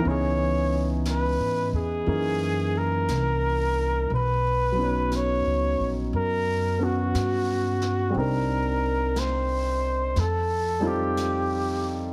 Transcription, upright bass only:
0.05 C#2
1.39 G#2
1.72 E2
2.06 F#2
3.08 C2
4.10 B1
5.46 C#2
5.80 A#1
6.13 F#2
7.14 G2
8.15 C2
10.16 F2

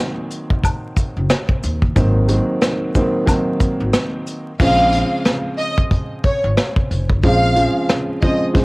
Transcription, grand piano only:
Already playing: D#3 F#3 A#3 C4
1.96 D#3 F#3 A#3 C4
2.28 D#3 F#3 A#3 C4
2.95 D#3 F#3 A#3 C4
3.26 D#3 F#3 A#3 C4
4.61 C#3 F3 G#3 C4
7.23 C#3 F3 G#3 C4
7.55 C#3 F3 G#3 C4
8.22 C#3 F3 G#3 C4
8.53 C#3 F3 G#3 C4

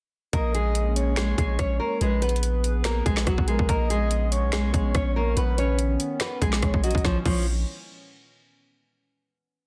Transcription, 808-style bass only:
0.33 A#1
1.38 A#1
1.59 A#1
2.01 A#1
3.06 A#1
3.27 A#1
3.38 A#1
3.59 A#1
3.69 A#1
4.43 B1
4.74 A#1
4.95 A#1
5.37 A#1
6.42 A#1
6.63 A#1
6.74 A#1
6.95 A#1
7.05 A#1
7.26 A#1

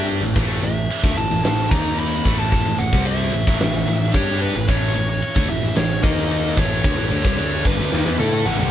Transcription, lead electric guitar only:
0.64 E5
1.17 A5
1.44 A5
1.71 A#5
1.99 B5
2.39 A5
2.79 F#5
3.07 E5
4.14 C#5
4.42 B4
4.69 C#5
5.09 C#5
5.49 E5
5.77 C#5
6.03 D#5
6.31 D#5
6.59 C#5
7.27 C#5
7.66 B4
8.19 A4
8.45 F#5

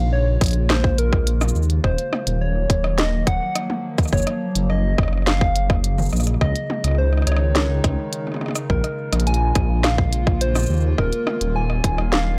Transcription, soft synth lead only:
Already playing: F5
0.13 C#5
0.70 C5
0.99 A#4
1.84 C5
2.41 C#5
2.98 D#5
3.27 F#5
4.13 C#5
4.70 D#5
5.27 F5
6.41 D#5
6.98 C5
7.27 C#5
8.70 A#4
9.27 G#5
9.84 F5
10.41 C5
10.99 A#4
11.56 G#5
12.13 F5

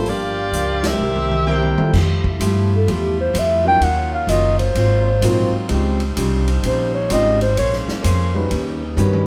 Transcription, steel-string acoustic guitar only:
0.07 G2 F3 A#3 D4
0.53 G2 F3 A#3 D4
1.00 C3 G3 A#3 E4
1.47 C3 G3 A#3 E4
1.95 F3 A3 E4 G4
2.40 F3 A3 E4 G4
2.87 F3 A3 E4 G4
3.33 F3 A3 E4 G4
3.80 D#3 F#3 C#4 F4
4.28 D#3 F#3 C#4 F4
4.75 G#2 F#3 C4 F4
5.21 G#2 F#3 C4 F4
5.69 C#3 G3 C4 F4
6.16 C#3 G3 C4 F4
6.63 C#3 G3 C4 F4
7.10 C#3 G3 C4 F4
7.57 A#3 C#4 G#4 C5
8.02 A#3 C#4 G#4 C5
8.49 D#3 C#4 G4 B4
8.97 D#3 C#4 G4 B4

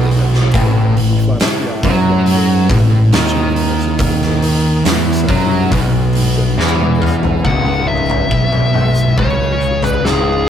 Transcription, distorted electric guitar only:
Already playing: B2
0.54 A2
0.98 A2
1.84 F#3
2.70 A2
3.12 D#3
4.85 E3
5.29 F#3
5.71 B2
6.58 E3
7.45 C#2
8.30 B2
9.18 C#3
10.04 C#2

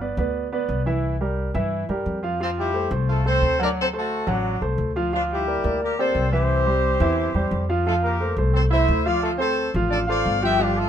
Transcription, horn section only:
2.42 F3 C4 F4
2.58 G3 E4 G4
3.09 A3 F4 A4
3.27 C4 A4 C5
3.62 D4 A#4 D5
3.80 C4 A4 C5
3.97 A3 F#4 A4
4.30 F#3 D4 F#4
5.14 F3 D4 F4
5.31 G3 E4 G4
5.83 A#3 G4 A#4
5.99 C4 A4 C5
6.33 C4 G4 C5
7.86 A3 F4 A4
8.03 A#3 G4 A#4
8.54 C4 A4 C5
8.71 E4 C5 E5
9.05 F4 D5 F5
9.22 A3 F4 A4
9.38 C4 A4 C5
9.90 D4 A4 D5
10.07 F4 D5 F5
10.42 G4 E5 G5
10.60 G3 D4 G4
10.77 A3 F4 A4

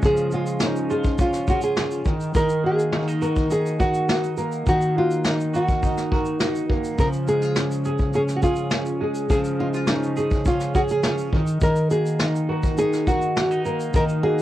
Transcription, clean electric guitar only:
Already playing: G#3 C#4 F4
0.04 F3
0.32 G#3
0.62 C#4
0.90 F4
1.19 C#4
1.48 F4
1.77 C#4
2.06 D#3
2.35 D#3
2.64 A#3
2.93 C#4
3.08 D#4
3.22 F#4
3.51 D#4
3.80 F#4
4.09 D#4
4.38 A#3
4.67 D#3
4.96 A#3
5.25 D#4
5.54 F#4
5.83 D#4
6.12 F#4
6.41 D#4
6.70 A#3
6.99 F3
7.27 G#3
7.57 C#4
7.85 G#4
8.14 C#4
8.44 G#4
8.72 C#4
9.01 G#3
9.30 F3
9.59 G#3
9.88 C#4
10.17 G#4
10.46 C#4
10.75 G#4
11.04 C#4
11.33 D#3
11.62 D#3
11.91 A#3
12.20 D#4
12.49 F#4
12.78 D#4
13.07 F#4
13.36 C#4
13.51 D#4
13.65 A#3
13.94 D#3
14.23 A#3

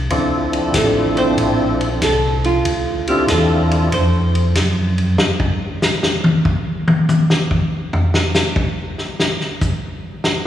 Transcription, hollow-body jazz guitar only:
0.77 A3 A4
1.18 C4 C5
2.04 A4
2.46 F4
3.08 G4
3.30 A4
3.94 C5

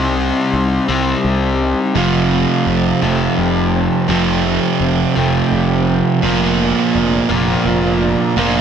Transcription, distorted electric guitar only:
1.95 F2 C3 F3
4.08 F2 C3 F3
6.22 A#2 F3 A#3
8.36 A#2 F3 A#3

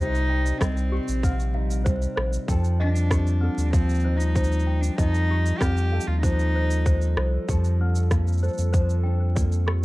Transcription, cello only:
0.00 D#4
0.60 C4
2.80 D4
3.65 D4
3.71 C4
4.17 D#4
4.80 D4
4.96 D#4
5.58 G4
6.07 F4
6.22 D#4

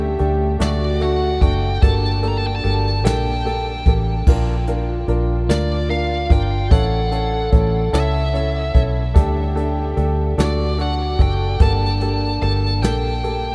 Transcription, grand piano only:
0.19 A3 D4 G4
0.59 A3 D4 F#4
1.00 A3 D4 F#4
1.40 A3 D4 F#4
1.81 A#3 G4 A4
2.22 A#3 G4 A4
2.64 A#3 G4 A4
3.04 A#3 G4 A4
3.45 A#3 G4 A4
3.87 A#3 G4 A4
4.27 D4 F4 A#4
4.67 D4 F4 A#4
5.08 D4 F4 A#4
5.49 D4 F4 A#4
5.89 D4 F4 A#4
6.29 D4 F4 A#4
6.71 C#4 E4 A4
7.11 C#4 E4 A4
7.52 C#4 E4 A4
7.93 C#4 E4 A4
8.34 C#4 E4 A4
8.74 C#4 E4 A4
9.14 D4 G4 A4
9.55 D4 G4 A4
9.96 D4 G4 A4
10.38 D4 F#4 A4
10.78 D4 F#4 A4
11.18 D4 F#4 A4
11.60 A#3 G4 A4
12.01 A#3 G4 A4
12.42 A#3 G4 A4
12.83 A#3 G4 A4
13.23 A#3 G4 A4

